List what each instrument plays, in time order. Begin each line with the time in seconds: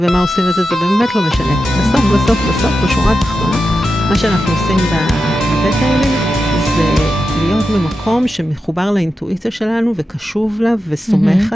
0.08 lead electric guitar E5
0.71 lead electric guitar C5
1.02 lead electric guitar B4
1.32 picked electric bass C2, clean electric guitar C3, lead electric guitar C5, kick, closed hi-hat
1.64 picked electric bass C2, clean electric guitar C3, lead electric guitar B4, closed hi-hat
1.96 picked electric bass C2, clean electric guitar G3, lead electric guitar C5, closed hi-hat
2.27 picked electric bass C2, clean electric guitar C3, lead electric guitar C5, kick, snare, closed hi-hat
2.59 picked electric bass C2, clean electric guitar G3, lead electric guitar B4, closed hi-hat
2.89 picked electric bass C2, clean electric guitar C4, lead electric guitar C5, closed hi-hat
3.21 picked electric bass A1, clean electric guitar A2, kick, closed hi-hat
3.52 picked electric bass A1, clean electric guitar E3, lead electric guitar D5, closed hi-hat
3.84 picked electric bass A1, clean electric guitar G3, lead electric guitar E5, closed hi-hat
4.15 picked electric bass A1, clean electric guitar E3, kick, snare, closed hi-hat
4.46 picked electric bass A1, clean electric guitar G3, lead electric guitar C5, closed hi-hat
4.78 clean electric guitar C4, lead electric guitar B4, closed hi-hat
5.09 picked electric bass A1, distorted electric guitar D3 A3 D4, kick, closed hi-hat
5.40 picked electric bass A1, distorted electric guitar D3 A3 D4, lead electric guitar C5, closed hi-hat
5.72 picked electric bass A1, distorted electric guitar D3 A3 D4, lead electric guitar B4, closed hi-hat
6.03 picked electric bass A1, distorted electric guitar D3 A3 D4, kick, snare, closed hi-hat
6.34 picked electric bass A1, distorted electric guitar D3 A3 D4, closed hi-hat
6.65 picked electric bass A1, distorted electric guitar D3 A3 D4, lead electric guitar C5, closed hi-hat
6.96 picked electric bass G1, distorted electric guitar G2 D3 G3, lead electric guitar D5, kick, closed hi-hat
7.28 picked electric bass G1, distorted electric guitar G2 D3 G3, closed hi-hat
7.60 picked electric bass G1, distorted electric guitar G2 D3 G3, closed hi-hat
7.91 picked electric bass G1, distorted electric guitar G2 D3 G3, kick, snare, closed hi-hat
8.23 picked electric bass G1, distorted electric guitar G2 D3 G3, closed hi-hat
8.55 distorted electric guitar G2 D3 G3, snare
8.70 floor tom